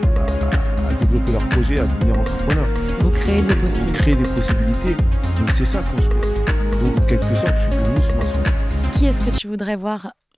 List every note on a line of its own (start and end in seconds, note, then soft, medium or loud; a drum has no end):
0.00 0.12 C#2 loud
0.00 1.97 C3 medium
0.00 1.99 C#3 medium
0.00 1.97 G#3 medium
0.00 1.99 D#4 medium
0.00 0.12 F4 loud
0.00 1.02 C#5 loud
0.00 5.94 F5 medium
0.00 kick loud
0.00 closed hi-hat medium
0.00 cabasa medium
0.16 0.24 C#2 medium
0.16 0.24 G#3 medium
0.16 cross-stick medium
0.16 closed hi-hat soft
0.16 cabasa soft
0.28 0.37 C#2 medium
0.28 0.37 G#3 medium
0.28 cross-stick medium
0.28 open hi-hat loud
0.41 0.49 C#2 loud
0.41 0.49 G#3 medium
0.41 closed hi-hat medium
0.41 cabasa medium
0.52 0.62 C#2 loud
0.52 0.61 C#4 loud
0.52 kick loud
0.52 clap loud
0.52 closed hi-hat medium
0.52 cabasa medium
0.66 0.74 G#3 medium
0.66 closed hi-hat soft
0.66 cabasa soft
0.77 0.95 C#2 medium
0.77 0.86 G#3 medium
0.77 open hi-hat loud
0.90 0.98 C4 medium
0.90 closed hi-hat medium
0.90 cabasa medium
1.02 1.20 G#1 medium
1.02 1.11 G#3 medium
1.02 kick loud
1.02 closed hi-hat medium
1.02 cabasa medium
1.15 1.23 C4 medium
1.15 closed hi-hat soft
1.15 cabasa soft
1.27 1.45 G#1 medium
1.27 1.36 G#3 medium
1.27 open hi-hat loud
1.40 1.48 C4 medium
1.40 closed hi-hat medium
1.40 cabasa medium
1.52 1.70 C#2 medium
1.52 1.61 G#3 medium
1.52 kick loud
1.52 clap loud
1.52 closed hi-hat medium
1.52 cabasa medium
1.65 1.73 G#3 medium
1.65 closed hi-hat soft
1.65 cabasa soft
1.76 1.95 C#2 loud
1.76 1.85 C4 medium
1.76 open hi-hat loud
1.89 1.97 G#3 medium
1.89 closed hi-hat medium
1.89 cabasa medium
2.01 2.11 D#1 loud
2.01 3.98 D#3 medium
2.01 3.98 A#3 medium
2.01 3.98 C#4 medium
2.01 2.10 F#4 loud
2.01 3.98 F#4 medium
2.01 2.53 C5 loud
2.01 kick loud
2.01 closed hi-hat soft
2.01 cabasa medium
2.14 2.23 D#1 medium
2.14 2.22 A#3 medium
2.14 cross-stick medium
2.14 closed hi-hat soft
2.14 cabasa soft
2.26 2.35 D#1 medium
2.26 2.35 A#3 medium
2.26 cross-stick medium
2.26 open hi-hat loud
2.39 2.48 D#1 loud
2.39 2.47 A#3 medium
2.39 closed hi-hat medium
2.39 cabasa medium
2.51 2.60 D#1 loud
2.51 2.60 D#4 loud
2.51 3.02 A#4 loud
2.51 kick loud
2.51 clap loud
2.51 closed hi-hat medium
2.51 cabasa medium
2.64 2.72 A#3 medium
2.64 closed hi-hat soft
2.64 cabasa soft
2.75 2.94 D#1 medium
2.75 2.84 A#3 medium
2.75 cross-stick medium
2.75 open hi-hat loud
2.89 2.97 C#4 medium
2.89 closed hi-hat medium
2.89 cabasa medium
3.00 3.19 D#2 medium
3.00 3.09 A#3 medium
3.00 3.27 G#4 loud
3.00 kick loud
3.00 closed hi-hat medium
3.00 cabasa medium
3.14 3.22 C#4 medium
3.14 closed hi-hat soft
3.14 cabasa soft
3.25 3.43 D#2 medium
3.25 3.34 A#3 medium
3.25 3.99 F#4 loud
3.25 open hi-hat loud
3.38 3.46 C#4 medium
3.38 closed hi-hat soft
3.38 cabasa medium
3.50 3.68 D#1 medium
3.50 3.59 A#3 medium
3.50 kick loud
3.50 clap loud
3.50 closed hi-hat medium
3.50 cabasa medium
3.63 3.71 A#3 medium
3.63 closed hi-hat soft
3.63 cabasa soft
3.75 3.93 D#1 loud
3.75 3.84 C#4 medium
3.75 open hi-hat loud
3.88 3.96 A#3 medium
3.88 closed hi-hat medium
3.88 cabasa medium
3.99 4.09 F1 loud
3.99 9.38 G#3 medium
3.99 5.96 D#4 medium
3.99 4.08 G#4 loud
3.99 4.95 C5 loud
3.99 kick loud
3.99 closed hi-hat soft
3.99 cabasa medium
4.12 4.21 F1 medium
4.12 4.21 C4 medium
4.12 cross-stick medium
4.12 closed hi-hat soft
4.12 cabasa soft
4.24 4.34 F1 medium
4.24 4.33 C4 medium
4.24 cross-stick medium
4.24 open hi-hat loud
4.37 4.46 F1 loud
4.37 4.45 C4 medium
4.37 closed hi-hat soft
4.37 cabasa medium
4.49 4.59 F1 loud
4.49 4.58 F4 medium
4.49 kick loud
4.49 clap loud
4.49 closed hi-hat medium
4.49 cabasa medium
4.62 4.70 C4 medium
4.62 closed hi-hat soft
4.62 cabasa soft
4.74 4.92 F1 medium
4.74 4.83 C4 medium
4.74 open hi-hat loud
4.87 4.95 D#4 medium
4.87 closed hi-hat soft
4.87 cabasa medium
4.99 5.17 F2 medium
4.99 5.08 C4 medium
4.99 kick loud
4.99 closed hi-hat soft
4.99 cabasa medium
5.12 5.20 C#4 medium
5.12 closed hi-hat soft
5.12 cabasa soft
5.23 5.42 F2 medium
5.23 5.32 C4 medium
5.23 open hi-hat loud
5.36 5.45 C4 medium
5.36 closed hi-hat soft
5.36 cabasa medium
5.48 5.67 C2 loud
5.48 5.57 C4 medium
5.48 kick loud
5.48 clap loud
5.48 closed hi-hat medium
5.48 cabasa medium
5.61 5.69 C4 medium
5.61 closed hi-hat soft
5.61 cabasa soft
5.73 5.91 F1 medium
5.73 5.82 C#4 medium
5.73 open hi-hat loud
5.86 5.94 C4 medium
5.86 closed hi-hat soft
5.86 cabasa medium
5.98 6.07 G#1 medium
5.98 9.38 C3 medium
5.98 6.07 F#4 loud
5.98 7.94 F#4 medium
5.98 6.49 G#4 medium
5.98 kick loud
5.98 closed hi-hat medium
5.98 cabasa medium
6.11 6.19 G#1 medium
6.11 6.19 G#3 medium
6.11 cross-stick medium
6.11 closed hi-hat soft
6.11 cabasa soft
6.23 6.32 G#1 medium
6.23 6.32 G#3 medium
6.23 cross-stick medium
6.23 open hi-hat loud
6.36 6.44 G#1 loud
6.36 6.44 G#3 medium
6.36 closed hi-hat medium
6.36 cabasa medium
6.47 6.57 G#1 loud
6.47 6.56 D#4 medium
6.47 6.98 A#4 loud
6.47 kick loud
6.47 clap loud
6.47 closed hi-hat medium
6.47 cabasa medium
6.60 6.68 G#3 medium
6.60 closed hi-hat soft
6.60 cabasa soft
6.72 6.90 G#1 medium
6.72 6.81 G#3 medium
6.72 cross-stick medium
6.72 open hi-hat loud
6.85 6.93 C#4 medium
6.85 closed hi-hat soft
6.85 cabasa medium
6.97 7.15 G#2 medium
6.97 7.06 G#3 medium
6.97 7.23 C5 loud
6.97 kick loud
6.97 closed hi-hat soft
6.97 cabasa medium
7.10 7.18 C#4 medium
7.10 closed hi-hat soft
7.10 cabasa soft
7.22 7.40 G#2 medium
7.22 7.31 G#3 medium
7.22 7.71 D#5 loud
7.22 open hi-hat loud
7.35 7.43 C4 loud
7.35 closed hi-hat soft
7.35 cabasa medium
7.47 7.65 G#1 medium
7.47 7.56 G#3 medium
7.47 kick loud
7.47 clap loud
7.47 closed hi-hat medium
7.47 cabasa medium
7.60 7.68 G#3 medium
7.60 closed hi-hat soft
7.60 cabasa soft
7.71 7.90 G#1 loud
7.71 7.80 C#4 medium
7.71 8.67 C#5 loud
7.71 open hi-hat loud
7.84 7.93 G#3 medium
7.84 closed hi-hat soft
7.84 cabasa medium
7.96 8.06 C#2 loud
7.96 9.38 C#3 medium
7.96 9.38 D#4 medium
7.96 8.05 F4 loud
7.96 9.38 F4 medium
7.96 kick loud
7.96 closed hi-hat medium
7.96 cabasa medium
8.09 8.18 C#2 medium
8.09 8.17 G#3 medium
8.09 cross-stick medium
8.09 closed hi-hat soft
8.09 cabasa soft
8.21 8.30 C#2 medium
8.21 8.30 G#3 medium
8.21 cross-stick medium
8.21 open hi-hat loud
8.34 8.42 C#2 loud
8.34 8.42 G#3 medium
8.34 closed hi-hat medium
8.34 cabasa medium
8.46 8.55 C#2 loud
8.46 8.55 C#4 loud
8.46 kick loud
8.46 clap loud
8.46 closed hi-hat medium
8.46 cabasa medium
8.59 8.67 G#3 medium
8.59 closed hi-hat soft
8.59 cabasa soft
8.70 8.89 C#2 medium
8.70 8.80 G#3 medium
8.70 open hi-hat loud
8.84 8.92 C4 medium
8.84 closed hi-hat medium
8.84 cabasa medium
8.95 9.14 G#1 medium
8.95 9.04 G#3 medium
8.95 kick loud
8.95 closed hi-hat medium
8.95 cabasa medium
9.09 9.17 C4 medium
9.09 closed hi-hat soft
9.09 cabasa soft
9.20 9.38 G#1 medium
9.20 9.29 G#3 medium
9.20 open hi-hat loud
9.33 9.38 C4 medium
9.33 closed hi-hat medium
9.33 cabasa medium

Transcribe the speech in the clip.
à- à développer leur projet, à devenir entrepreneur. Vous créez des Et On crée des possibilités. Donc c'est ça, construire. Donc en quelque sorte, je suis devenu ce maçon-là. Qui est-ce que tu voudrais voir